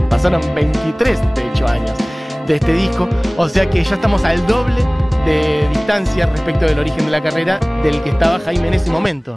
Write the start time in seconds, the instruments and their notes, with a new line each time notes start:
0.10 fingered electric bass D2, string section D3 A3 C4 F4 E5, tenor saxophone C4, kick, closed hi-hat
0.42 closed hi-hat
0.61 kick
0.74 tenor saxophone A3, snare, closed hi-hat
1.03 fingered electric bass G1, string section D3 A3 C4 F4 E5, tenor saxophone A3, closed hi-hat
1.23 kick
1.34 string section D3 A3 C4 F4 E5, tenor saxophone C4, closed hi-hat
1.55 kick
1.66 fingered electric bass A1, tenor saxophone C4, closed hi-hat
1.87 closed hi-hat
1.99 snare, closed hi-hat
2.28 string section D3 A3 C4 F4 E5, closed hi-hat
2.58 fingered electric bass A#1, string section A#2 A#3 C#4 G#4 C5, kick, closed hi-hat
2.63 tenor saxophone A#3
2.92 closed hi-hat
3.11 kick
3.23 tenor saxophone G#3, snare, closed hi-hat
3.54 fingered electric bass F1, string section F3 C4 D#4 G4 G#4, tenor saxophone G#3, closed hi-hat
3.73 kick
3.85 string section F3 C4 D#4 G4 G#4, tenor saxophone C4, closed hi-hat
4.05 kick
4.17 fingered electric bass F1, tenor saxophone C4, closed hi-hat
4.37 closed hi-hat
4.49 fingered electric bass G#1, snare, closed hi-hat
4.68 kick
4.79 fingered electric bass D#2, string section F3 C4 D#4 G4 G#4, kick, closed hi-hat
5.00 kick
5.09 fingered electric bass D2, string section D3 A3 C4 F4 E5, tenor saxophone C4, kick, closed hi-hat
5.43 closed hi-hat
5.62 kick
5.74 tenor saxophone A3, snare, closed hi-hat
6.03 fingered electric bass G1, string section D3 A3 C4 F4 E5, tenor saxophone A3, closed hi-hat
6.24 kick
6.34 string section D3 A3 C4 F4 E5, tenor saxophone C4, closed hi-hat
6.55 kick
6.68 fingered electric bass A1, tenor saxophone C4, closed hi-hat
6.88 closed hi-hat
6.99 snare, closed hi-hat
7.28 string section D3 A3 C4 F4 E5, closed hi-hat
7.58 fingered electric bass A#1, string section A#2 A#3 C#4 G#4 C5, tenor saxophone A#3, kick, closed hi-hat
7.93 closed hi-hat
8.12 kick
8.23 tenor saxophone G#3, snare, closed hi-hat
8.54 fingered electric bass F1, string section F3 C4 D#4 G4 G#4, tenor saxophone G#3, closed hi-hat
8.73 kick
8.86 string section F3 C4 D#4 G4 G#4, tenor saxophone C4, closed hi-hat